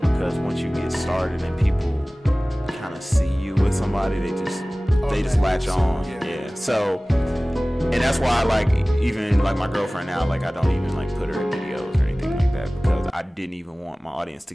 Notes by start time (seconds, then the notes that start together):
Already playing: G#4 A#4
0.02 E1 E3 B3 D#4 F#4 G#4 D#5, kick, closed hi-hat, shaker
0.30 shaker
0.50 shaker
0.73 E3 B3 D#4 F#4 G#4, shaker
0.93 cross-stick, closed hi-hat, shaker
1.19 D#4 F#4, shaker
1.39 F#4 A#4, shaker
1.61 F#1 E4 G#4, kick, shaker
1.81 C#2 C#3 C#4 F5, closed hi-hat, shaker
2.07 muted upright bass stroke, shaker
2.25 A#1 C#3 C#4 D#4 E4 C5, kick, shaker
2.33 F4
2.51 shaker
2.68 cross-stick, closed hi-hat, shaker
2.95 shaker
3.12 C2 C#5, kick, shaker
3.57 F#1 F#3 C#4 F4 G#4 A#4 C5, kick, closed hi-hat, shaker
3.82 shaker
4.02 A#4, shaker
4.27 F#3 C#4 F4 G#4 A#4, shaker
4.46 cross-stick, closed hi-hat, shaker
4.71 muted upright bass stroke, shaker
4.88 F1 G#4, kick, shaker
5.16 shaker
5.33 F#4, kick, closed hi-hat, shaker
5.59 shaker
5.76 F#3 C#4 G#4 C#5 F5, kick, shaker
6.03 shaker
6.21 cross-stick, closed hi-hat, shaker
6.48 shaker
6.66 D#5, shaker
7.10 E1 E3 B3 D#4 F#4 G#4 C#5, kick, closed hi-hat, shaker
7.35 shaker
7.55 B4, shaker
7.80 E3 B3 D#4 F#4 G#4, shaker
7.98 D#4 F#4, cross-stick, closed hi-hat, shaker
8.24 E4 G#4, shaker
8.42 F#4 A#4, shaker
8.67 F#1 B4, kick, shaker
8.71 G#4
8.86 C#2 C#3 D#4 G#4 C5 F5, closed hi-hat, shaker
9.12 shaker
9.30 A#1 C#3 C#4 D#4 F4 B4, kick, shaker
9.39 C5
9.56 shaker
9.74 cross-stick, closed hi-hat, shaker
10.01 shaker
10.15 B4
10.20 C2 C5, shaker
10.63 F#1 F#3 C#4 F4 G#4 A#4, kick, closed hi-hat, shaker
10.88 shaker
11.08 shaker
11.33 F#3 C#4 G#4 C5 F5, shaker
11.52 F#4, cross-stick, closed hi-hat, shaker
11.77 muted upright bass stroke, shaker
11.95 F1, kick, shaker
12.22 F4, shaker
12.40 kick, closed hi-hat, shaker
12.66 shaker
12.84 F#3 C#4 G#4 C5 F5, kick, shaker
12.98 D#4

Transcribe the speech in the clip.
because once you get started and people kind of see you with somebody, they just they just latch on. Yeah. yeah. So and that's why like even like my girlfriend now like i don't even like put her in videos or anything like that because i didn't even want my audience to